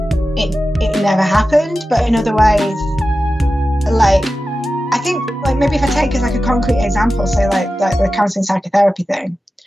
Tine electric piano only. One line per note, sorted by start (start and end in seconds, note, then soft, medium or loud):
0.00 0.13 E3 medium
0.00 0.13 D4 medium
0.00 0.12 F#4 medium
0.00 0.13 G#4 medium
0.10 1.46 D#3 medium
0.10 1.47 D#4 medium
0.10 0.19 F#4 medium
0.10 1.47 C#5 medium
0.18 1.50 G4 medium
2.16 3.19 D#3 medium
2.16 3.19 D#4 medium
2.16 3.20 G4 medium
2.16 3.20 C#5 loud
3.40 4.75 C#3 medium
3.40 4.76 C#4 medium
3.40 3.48 E4 medium
3.40 4.76 B4 medium
3.48 4.79 F4 medium
5.45 5.87 C#3 medium
5.45 5.87 C#4 medium
5.45 5.87 F4 medium
5.45 5.87 B4 medium
5.86 6.55 G3 medium
5.86 6.55 D4 medium
5.86 6.56 F#4 medium
5.86 6.56 B4 medium
6.68 8.04 F#3 medium
6.68 8.04 C#4 medium
6.68 8.05 F4 medium
6.68 8.05 A#4 medium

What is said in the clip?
it, it never happened. But in other ways, like I think, like maybe if I take as like a concrete example, say like like the counseling psychotherapy thing,